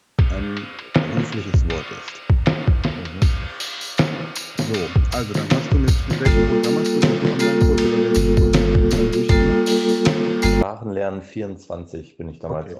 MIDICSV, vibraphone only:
0, 0, Header, 1, 2, 480
1, 0, Start_track
1, 0, Key_signature, -2, "minor"
1, 0, Tempo, 759494
1, 115, Time_signature, 4, 2, 24, 8
1, 6716, End_track
2, 0, Start_track
2, 0, Title_t, "Vibraphone"
2, 0, Program_c, 0, 11
2, 3951, Note_on_c, 0, 55, 71
2, 3958, Note_on_c, 0, 58, 63
2, 3964, Note_on_c, 0, 65, 66
2, 3970, Note_on_c, 0, 69, 81
2, 4091, Control_c, 0, 64, 127
2, 4648, Note_off_c, 0, 55, 0
2, 4652, Note_off_c, 0, 58, 0
2, 4655, Note_off_c, 0, 65, 0
2, 4657, Note_off_c, 0, 69, 0
2, 4674, Note_on_c, 0, 55, 68
2, 4681, Note_on_c, 0, 58, 67
2, 4687, Note_on_c, 0, 65, 68
2, 4692, Note_on_c, 0, 69, 85
2, 5850, Note_off_c, 0, 55, 0
2, 5853, Note_off_c, 0, 58, 0
2, 5856, Note_off_c, 0, 65, 0
2, 5859, Note_off_c, 0, 69, 0
2, 5872, Note_on_c, 0, 55, 72
2, 5877, Note_on_c, 0, 58, 63
2, 5884, Note_on_c, 0, 65, 64
2, 5887, Note_on_c, 0, 69, 78
2, 6569, Note_off_c, 0, 55, 0
2, 6571, Note_off_c, 0, 58, 0
2, 6575, Note_off_c, 0, 65, 0
2, 6576, Note_off_c, 0, 69, 0
2, 6590, Note_on_c, 0, 55, 74
2, 6595, Note_on_c, 0, 58, 64
2, 6601, Note_on_c, 0, 65, 65
2, 6607, Note_on_c, 0, 69, 81
2, 6716, Note_off_c, 0, 55, 0
2, 6716, Note_off_c, 0, 58, 0
2, 6716, Note_off_c, 0, 65, 0
2, 6716, Note_off_c, 0, 69, 0
2, 6716, End_track
0, 0, End_of_file